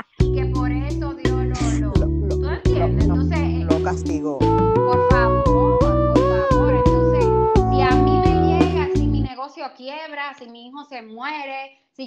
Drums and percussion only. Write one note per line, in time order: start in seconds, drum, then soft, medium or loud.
0.20 kick medium
0.20 closed hi-hat medium
0.55 closed hi-hat soft
0.90 closed hi-hat soft
1.25 cross-stick medium
1.25 closed hi-hat medium
1.60 closed hi-hat soft
1.95 kick medium
1.95 closed hi-hat medium
2.31 closed hi-hat medium
2.65 kick medium
2.65 closed hi-hat medium
3.01 kick medium
3.01 closed hi-hat medium
3.35 closed hi-hat soft
3.71 snare medium
3.71 closed hi-hat medium
4.06 closed hi-hat soft
4.41 snare soft
4.58 high tom soft
4.76 mid tom medium
4.93 floor tom medium
5.10 kick medium
5.10 closed hi-hat medium
5.46 kick medium
5.46 closed hi-hat medium
5.81 kick medium
5.81 snare soft
5.81 closed hi-hat medium
6.16 snare medium
6.16 closed hi-hat medium
6.51 kick medium
6.51 closed hi-hat medium
6.86 kick medium
6.86 snare soft
6.86 closed hi-hat medium
7.21 closed hi-hat medium
7.56 kick medium
7.56 closed hi-hat medium
7.91 snare soft
7.91 closed hi-hat medium
8.26 kick medium
8.26 snare soft
8.26 closed hi-hat medium
8.61 snare loud
8.61 closed hi-hat medium
8.96 closed hi-hat medium